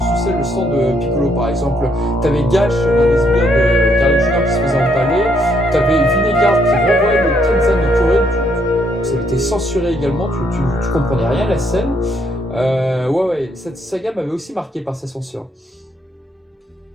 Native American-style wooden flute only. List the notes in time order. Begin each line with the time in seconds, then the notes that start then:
Already playing: F5
2.58 C#5
2.65 A#4
3.34 C#5
4.22 D#5
4.30 F5
4.37 D#5
4.46 F5
4.54 D#5
4.62 F5
4.70 D#5
4.79 F5
4.85 D#5
4.96 F5
5.02 D#5
5.09 F5
5.16 D#5
5.25 F5
5.34 D#5
5.41 F5
5.51 D#5
5.60 F5
5.69 D#5
6.33 F5
6.48 D#5
6.61 D#5
6.72 F5 G#5
6.87 C#5
6.98 D#5
7.10 C#5
7.25 A#4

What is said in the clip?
suçaient le sang de Piccolo, par exemple. T'avais Gash, l'un des sbires de Garlic Junior, qui se faisait empaler. T'avais Vinegard qui renvoyait le Kenzan de tu- ça avait été censuré également. Tu, tu, tu comprenais rien la scène. Euh, ouais, ouais. Cette saga m'avait aussi marqué par sa censure.